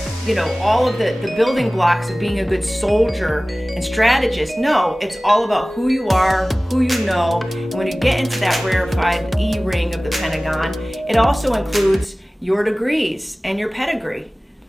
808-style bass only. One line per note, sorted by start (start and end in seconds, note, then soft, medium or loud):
0.06 0.88 F2 loud
0.87 1.25 A#2 loud
1.57 2.25 A#2 loud
2.28 2.47 A#1 loud
2.48 2.86 A#1 loud
2.88 3.07 B1 loud
3.08 3.28 B1 loud
3.28 4.45 B1 loud
6.10 6.30 A#1 loud
6.30 6.50 A#1 loud
6.50 7.33 F2 loud
7.31 7.69 A#2 loud
8.02 8.69 A#2 loud
8.72 8.91 A#1 loud
8.92 9.31 A#1 loud
9.32 9.52 B1 loud
9.53 9.72 B1 loud
9.73 10.89 B1 loud
11.14 11.23 G#1 loud
11.24 11.91 G#1 loud
11.94 12.04 G#1 loud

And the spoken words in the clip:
you know all of the the building blocks of being a good soldier and strategist. No it's all about who you are who you know and when you get into that rarefied e ring of the pentagon it also includes your degrees and your pedigree.